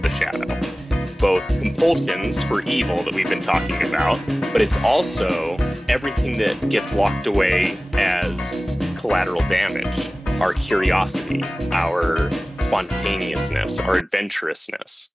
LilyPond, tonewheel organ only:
\new Staff \with { instrumentName = "Tonewheel organ" } { \time 4/4 \key des \mixolydian \tempo 4 = 103 des16 r16 <f ces' ees'>16 <ces' ees'>16 <ces' ees'>16 des16 <f ces' ees'>16 r16 des16 r16 <f ces' ees'>16 <ces' ees'>16 r16 <f ces' ees'>16 des16 <f ces' ees'>16 | des16 r16 <f ces' ees'>16 <ces' ees'>16 <ces' ees'>16 des16 <f ces' ees'>16 r16 des16 r16 <f ces' ees'>16 <ces' ees'>16 des16 r16 <f ces' ees'>16 <ces' ees'>16 | des16 r16 <f ces' ees'>16 <ces' ees'>16 <ces' ees'>16 des16 <f ces' ees'>16 r16 des16 r16 <f ces' ees'>16 <ces' ees'>16 r16 <f ces' ees'>16 des16 <f ces' ees'>16 | des16 r16 <f ces' ees'>16 <ces' ees'>16 <ces' ees'>16 des16 <f ces' ees'>16 r16 des16 r16 <f ces' ees'>16 <ces' ees'>16 des16 r16 <f ces' ees'>16 <ces' ees'>16 |
des16 r16 <f ces' ees'>16 <ces' ees'>16 <ces' ees'>16 des16 <f ces' ees'>16 r16 des16 r16 <f ces' ees'>16 <ces' ees'>16 r16 <f ces' ees'>16 des16 <f ces' ees'>16 | des16 r16 <f ces' ees'>16 <ces' ees'>16 <ces' ees'>16 des16 <f ces' ees'>16 r16 des16 r16 <f ces' ees'>16 <ces' ees'>16 r16 <f ces' ees'>16 r16 des16 | }